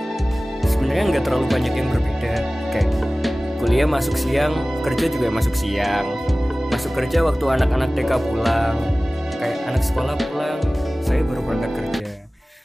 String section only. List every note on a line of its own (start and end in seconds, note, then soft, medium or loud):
0.00 0.60 A4 medium
0.00 7.55 E5 medium
0.00 0.60 G5 medium
0.00 3.64 A5 medium
0.63 3.65 C#5 medium
0.63 3.65 F#5 medium
3.68 7.55 B4 medium
3.68 7.55 B5 medium
7.59 11.03 C#5 medium
7.59 11.03 E5 medium
7.59 11.03 F#5 medium
11.07 12.00 A4 medium
11.07 12.00 E5 medium
11.07 12.00 G5 medium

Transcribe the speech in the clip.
sebenarnya nggak terlalu banyak yang berbeda. Kayak kuliah masuk siang, kerja juga masuk siang. Masuk kerja waktu anak-anak TK pulang kayak anak sekolah pulang saya baru berangkat kerja.